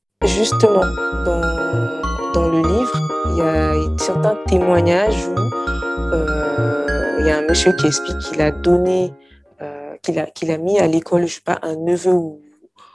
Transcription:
0.21 0.34 A#1 loud
0.21 0.52 C#4 medium
0.21 0.52 F4 medium
0.21 0.52 A#4 loud
0.52 0.64 A#2 medium
0.52 0.83 D#6 medium
0.67 0.87 C#4 medium
0.67 0.87 F4 medium
0.67 0.87 A#4 medium
0.82 0.94 A#1 loud
0.82 1.39 F6 loud
0.97 1.37 C#4 medium
0.97 1.37 F4 medium
0.97 1.37 A#4 medium
1.12 1.25 A#1 medium
1.27 1.40 A#1 medium
1.43 1.55 A#1 loud
1.43 2.05 F6 loud
1.58 1.98 C#4 medium
1.58 1.98 F4 medium
1.58 1.98 A#4 medium
1.73 1.85 A#2 loud
2.03 2.16 A#1 loud
2.03 2.66 C#6 medium
2.18 2.49 C#4 medium
2.18 2.49 F4 medium
2.18 2.49 A#4 medium
2.34 2.46 C#2 medium
2.64 2.76 D#2 loud
2.64 2.94 D#4 medium
2.64 2.94 G4 medium
2.64 2.94 A#4 medium
2.64 2.93 D#6 medium
2.94 3.06 D#3 loud
2.94 3.81 D#6 medium
3.09 3.29 D#4 medium
3.09 3.29 G4 medium
3.09 3.29 A#4 medium
3.24 3.37 D#2 loud
3.40 3.80 D#4 medium
3.40 3.80 G4 medium
3.40 3.80 A#4 medium
3.55 3.67 D#2 medium
3.70 3.82 D#2 loud
3.85 3.97 D#2 medium
4.00 4.40 D#4 medium
4.00 4.40 G4 medium
4.00 4.40 A#4 medium
4.15 4.28 D#3 loud
4.15 4.44 D#5 medium
4.46 4.58 D#2 loud
4.46 4.60 G5 medium
4.61 4.91 D#4 medium
4.61 4.91 G4 medium
4.61 4.91 A#4 medium
4.61 4.75 G#5 medium
4.76 4.88 G2 medium
4.76 5.04 A#5 medium
5.06 5.19 A#1 loud
5.06 5.36 C#4 medium
5.06 5.36 F4 medium
5.06 5.36 A#4 loud
5.37 5.49 A#2 loud
5.37 5.68 D#6 medium
5.52 5.72 C#4 medium
5.52 5.72 F4 medium
5.52 5.72 A#4 medium
5.67 5.79 A#1 loud
5.67 6.26 F6 medium
5.82 6.22 C#4 medium
5.82 6.22 F4 medium
5.82 6.22 A#4 medium
5.97 6.10 A#1 medium
6.12 6.25 A#1 loud
6.27 6.40 A#1 loud
6.27 6.90 F6 medium
6.43 6.83 C#4 medium
6.43 6.83 F4 medium
6.43 6.83 A#4 medium
6.58 6.70 A#2 medium
6.88 7.00 A#1 loud
6.88 7.51 G#6 loud
7.03 7.33 C#4 medium
7.03 7.33 F4 medium
7.03 7.33 A#4 medium
7.18 7.31 C#2 medium
7.49 7.61 C#2 loud
7.49 7.79 C#4 medium
7.49 7.79 F4 medium
7.49 7.79 G#4 medium
7.49 7.77 G6 loud
7.79 7.91 C#3 loud
7.79 8.66 F6 medium
7.94 8.14 C#4 medium
7.94 8.14 F4 medium
7.94 8.14 G#4 medium
8.09 8.22 C#2 loud
8.24 8.65 C#4 medium
8.24 8.65 F4 medium
8.24 8.65 G#4 medium
8.40 8.52 C#2 loud
8.55 8.67 C#2 loud
8.70 8.82 C#2 loud
8.85 9.25 C#4 medium
8.85 9.25 F4 medium
8.85 9.25 G#4 medium
9.00 9.13 C#3 loud
9.31 9.43 C#2 loud
9.46 9.76 C#4 medium
9.46 9.76 F4 medium
9.46 9.76 G4 medium
9.61 9.73 F2 medium

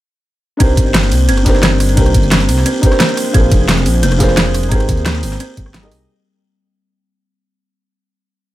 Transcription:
0.57 0.76 C2 loud
0.57 0.76 C4 medium
0.57 1.41 D4 medium
0.57 1.43 D#4 medium
0.57 1.44 G4 medium
0.57 kick loud
0.57 closed hi-hat loud
0.57 ride medium
0.62 1.45 A#4 medium
0.62 1.45 C5 loud
0.77 1.13 G1 medium
0.77 kick loud
0.77 closed hi-hat medium
0.77 ride medium
0.77 tambourine medium
0.94 1.10 A#3 loud
0.94 snare loud
0.94 closed hi-hat medium
0.94 ride medium
1.03 snare medium
1.03 tambourine soft
1.11 1.30 C2 medium
1.11 open hi-hat medium
1.11 ride medium
1.11 tambourine medium
1.29 1.96 G1 loud
1.29 1.38 C4 medium
1.29 closed hi-hat medium
1.29 ride medium
1.37 cross-stick soft
1.37 ride soft
1.43 1.93 D4 medium
1.43 1.94 D#4 medium
1.43 1.95 G4 medium
1.43 kick medium
1.43 snare medium
1.43 closed hi-hat medium
1.43 ride medium
1.43 tambourine medium
1.47 1.96 A#4 medium
1.47 1.97 C5 loud
1.55 snare soft
1.63 1.79 C4 medium
1.63 snare loud
1.63 closed hi-hat medium
1.63 ride medium
1.80 cross-stick soft
1.80 open hi-hat medium
1.80 ride medium
1.80 tambourine medium
1.89 ride soft
1.94 2.13 C2 loud
1.94 2.13 A#3 loud
1.94 2.78 D4 medium
1.94 2.80 D#4 medium
1.94 2.81 G4 medium
1.94 kick loud
1.94 closed hi-hat medium
1.94 ride medium
1.99 2.82 A#4 medium
1.99 2.83 C5 medium
2.06 cross-stick soft
2.06 ride soft
2.14 2.50 G1 medium
2.14 kick loud
2.14 closed hi-hat medium
2.14 ride medium
2.14 tambourine medium
2.23 tambourine soft
2.31 2.41 C4 medium
2.31 snare loud
2.31 closed hi-hat medium
2.31 ride medium
2.40 snare soft
2.40 tambourine soft
2.48 2.64 C2 medium
2.48 open hi-hat medium
2.48 ride medium
2.48 tambourine medium
2.58 snare soft
2.66 2.82 C4 medium
2.66 closed hi-hat medium
2.66 ride medium
2.80 3.30 D4 medium
2.80 3.32 D#4 medium
2.80 3.32 G4 medium
2.80 kick loud
2.80 closed hi-hat medium
2.80 ride medium
2.80 tambourine medium
2.85 3.33 A#4 medium
2.85 3.34 C5 loud
2.92 cross-stick medium
2.92 snare soft
3.00 3.16 A#3 loud
3.00 snare loud
3.00 closed hi-hat medium
3.00 ride medium
3.09 ride soft
3.17 cross-stick soft
3.17 open hi-hat medium
3.17 ride medium
3.17 tambourine medium
3.31 3.50 A#1 loud
3.31 3.44 C4 medium
3.31 4.16 D4 medium
3.31 4.17 F4 medium
3.31 4.18 G#4 medium
3.31 kick loud
3.31 closed hi-hat medium
3.31 ride medium
3.36 4.19 A#4 medium
3.36 4.20 C5 medium
3.51 3.87 F1 medium
3.51 kick loud
3.51 closed hi-hat medium
3.51 ride medium
3.51 tambourine medium
3.68 3.85 C4 medium
3.68 snare loud
3.68 closed hi-hat medium
3.68 ride medium
3.77 snare medium
3.77 tambourine soft
3.86 4.04 A#1 medium
3.86 open hi-hat medium
3.86 ride medium
3.86 tambourine medium
4.03 4.70 F1 loud
4.03 4.18 A#3 loud
4.03 closed hi-hat medium
4.03 ride medium
4.12 cross-stick soft
4.12 ride soft
4.17 4.68 D4 medium
4.17 4.69 F4 medium
4.17 4.70 G#4 medium
4.17 kick medium
4.17 snare medium
4.17 closed hi-hat medium
4.17 ride medium
4.17 tambourine medium
4.22 4.70 A#4 medium
4.22 4.71 C5 loud
4.29 snare soft
4.37 4.47 C4 medium
4.37 snare loud
4.37 closed hi-hat medium
4.37 ride medium
4.54 cross-stick soft
4.54 open hi-hat medium
4.54 ride medium
4.54 tambourine medium
4.63 ride soft
4.68 4.87 G#1 loud
4.68 4.88 C4 medium
4.68 5.54 D#4 medium
4.68 5.55 G4 medium
4.68 5.55 G#4 medium
4.68 kick loud
4.68 closed hi-hat medium
4.68 ride medium
4.73 5.56 A#4 medium
4.73 5.57 C5 loud
4.80 cross-stick soft
4.80 ride soft
4.89 5.24 D#2 loud
4.89 kick loud
4.89 closed hi-hat medium
4.89 ride medium
4.89 tambourine medium
4.97 tambourine soft
5.06 5.21 A#3 loud
5.06 snare loud
5.06 closed hi-hat medium
5.06 ride medium
5.15 snare soft
5.15 tambourine soft
5.23 5.38 G#1 medium
5.23 open hi-hat medium
5.23 ride medium
5.23 tambourine medium
5.32 snare soft
5.40 5.49 C4 medium
5.40 closed hi-hat medium
5.40 ride medium
5.57 5.93 G#1 loud
5.57 kick loud
5.57 closed hi-hat medium
5.57 tambourine medium
5.66 cross-stick medium
5.74 5.90 G3 medium
5.74 snare loud
5.74 closed hi-hat medium
5.74 ride medium
5.82 6.06 D#4 loud
5.82 6.06 G4 medium
5.82 6.07 G#4 medium
5.82 6.07 A#4 medium
5.82 6.07 D#5 loud
5.82 ride soft
5.91 6.07 C2 medium
5.91 cross-stick soft
5.91 open hi-hat medium
5.91 ride medium
5.91 tambourine medium

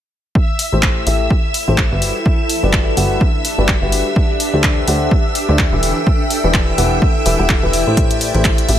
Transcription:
0.35 2.89 E4 medium
0.35 8.78 E5 medium
0.35 8.78 E6 medium
0.35 kick loud
0.59 open hi-hat loud
0.72 1.05 A1 medium
0.72 1.04 A3 medium
0.72 1.04 E4 medium
0.72 1.04 G4 medium
0.72 1.04 A4 medium
0.72 1.04 C5 medium
0.78 2.66 A4 medium
0.83 kick loud
0.83 clap loud
1.07 1.28 A1 medium
1.07 1.30 A3 medium
1.07 1.30 E4 medium
1.07 1.30 G4 medium
1.07 1.30 A4 medium
1.07 1.30 E5 loud
1.07 open hi-hat medium
1.30 kick loud
1.54 open hi-hat loud
1.68 1.89 A1 loud
1.68 1.81 A3 medium
1.68 1.81 E4 medium
1.68 1.81 G4 medium
1.68 1.81 A4 medium
1.68 1.81 C5 loud
1.78 kick loud
1.78 clap loud
1.92 2.12 G1 medium
1.92 2.15 G3 medium
1.92 2.15 F#4 medium
1.92 2.15 G4 medium
1.92 2.15 B4 medium
1.92 2.15 E5 medium
2.02 6.70 D4 medium
2.02 open hi-hat loud
2.26 kick loud
2.48 4.16 B4 medium
2.48 open hi-hat loud
2.63 2.95 G1 medium
2.63 2.95 G3 medium
2.63 2.95 F#4 medium
2.63 2.95 G4 medium
2.63 2.95 B4 medium
2.63 2.95 D5 medium
2.71 4.83 G4 medium
2.71 kick loud
2.71 clap loud
2.97 3.19 G1 loud
2.97 3.21 G3 medium
2.97 3.21 F#4 medium
2.97 3.21 G4 medium
2.97 3.21 B4 medium
2.97 3.21 F#5 medium
2.97 open hi-hat loud
3.21 kick loud
3.45 open hi-hat loud
3.58 3.79 G1 medium
3.58 3.72 G3 medium
3.58 3.72 F#4 medium
3.58 3.72 G4 medium
3.58 3.72 B4 medium
3.58 3.72 D5 loud
3.68 kick loud
3.68 clap loud
3.82 4.03 G1 medium
3.82 4.05 G3 medium
3.82 4.05 F#4 medium
3.82 4.05 G4 medium
3.82 4.05 B4 medium
3.82 4.05 E5 medium
3.92 open hi-hat loud
4.16 kick loud
4.35 6.70 A4 medium
4.40 8.78 G5 medium
4.40 open hi-hat loud
4.53 4.86 D2 medium
4.53 4.85 D4 medium
4.53 4.85 G4 medium
4.53 4.85 A4 medium
4.53 4.85 C5 medium
4.53 4.85 D5 medium
4.64 kick loud
4.64 clap loud
4.88 5.09 D2 loud
4.88 5.11 D4 medium
4.88 5.11 G4 medium
4.88 5.11 A4 medium
4.88 5.11 C5 medium
4.88 5.11 F#5 loud
4.88 open hi-hat loud
5.11 kick loud
5.35 open hi-hat loud
5.49 5.70 D2 medium
5.49 5.62 D4 medium
5.49 5.62 G4 medium
5.49 5.62 A4 medium
5.49 5.62 C5 medium
5.49 5.62 D5 loud
5.59 kick loud
5.59 clap loud
5.73 5.93 E1 medium
5.73 5.96 E3 medium
5.73 5.96 E4 medium
5.73 5.96 G4 medium
5.73 5.96 B4 medium
5.73 5.96 E5 medium
5.83 8.78 E4 medium
5.83 open hi-hat loud
6.07 kick loud
6.30 open hi-hat loud
6.44 6.76 E1 medium
6.44 6.76 E3 medium
6.44 6.76 E4 medium
6.44 6.76 G4 medium
6.44 6.76 B4 medium
6.44 6.76 D5 medium
6.54 kick loud
6.54 clap loud
6.78 6.99 E1 loud
6.78 7.02 E3 medium
6.78 7.02 E4 medium
6.78 7.02 G4 medium
6.78 7.02 B4 medium
6.78 8.64 D5 medium
6.78 7.02 F#5 loud
6.78 open hi-hat loud
7.02 kick loud
7.26 7.37 E1 medium
7.26 7.37 E3 medium
7.26 7.37 E4 medium
7.26 7.37 G4 medium
7.26 7.37 B4 medium
7.26 7.37 E5 loud
7.26 open hi-hat loud
7.39 7.60 E1 medium
7.39 7.53 E3 medium
7.39 7.53 E4 medium
7.39 7.53 G4 medium
7.39 7.53 B4 medium
7.39 7.53 F#5 medium
7.49 kick loud
7.49 clap loud
7.63 7.84 E1 medium
7.63 7.83 E3 medium
7.63 7.83 E4 medium
7.63 7.83 G4 medium
7.63 7.83 B4 medium
7.63 7.83 E5 medium
7.73 open hi-hat loud
7.87 8.32 A1 medium
7.87 8.31 A3 medium
7.87 8.31 E4 medium
7.87 8.31 G4 medium
7.87 8.31 A4 medium
7.87 8.31 C5 medium
7.97 kick loud
7.97 closed hi-hat medium
8.11 closed hi-hat soft
8.16 8.78 A4 medium
8.21 open hi-hat loud
8.34 8.67 A1 medium
8.34 8.66 A3 medium
8.34 8.66 E4 medium
8.34 8.66 G4 medium
8.34 8.66 A4 medium
8.34 8.66 C5 medium
8.34 closed hi-hat soft
8.45 kick loud
8.45 clap loud
8.45 closed hi-hat medium
8.58 closed hi-hat soft
8.69 8.78 A1 medium
8.69 8.78 A3 medium
8.69 8.78 E4 medium
8.69 8.78 G4 medium
8.69 8.78 A4 medium
8.69 8.78 E5 loud
8.69 open hi-hat loud

